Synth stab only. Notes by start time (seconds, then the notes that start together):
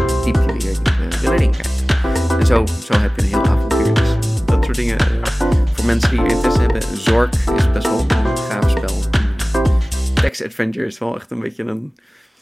Already playing: B2 E4 G4 C5
0.34 C4 E4 G4 B4
1.26 C4 E4 G4 C5
2.04 C4 E4 G4 B4
2.30 C4 E4 G4 B4
2.41 C4 E4 B4
3.33 C4 E4 G4 B4
3.71 C4 E4 G4 A4
3.97 C4 E4 G4 B4
4.48 C4 D4 F4 A4
5.40 C4 D4 F4 B4
6.18 C4 D4 F4 A4
6.44 C4 D4 F4 A4
6.55 B3 E4 G4 A4
7.47 B3 E4 G4 A4
7.85 B3 E4 G4 A4
8.11 B3 E4 G4 A4
8.25 B2 E4 G4 C5
8.62 C4 E4 G4 B4
9.54 C4 E4 G4 C5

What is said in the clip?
typ je weer: Ik eh, wil erin kijken. En zo, zo heb je een heel avontuur. Dus dat soort dingen. eh, voor mensen die er interesse hebben. Zork is best wel een gaaf spel op die manier. Text Adventure is wel echt een beetje een.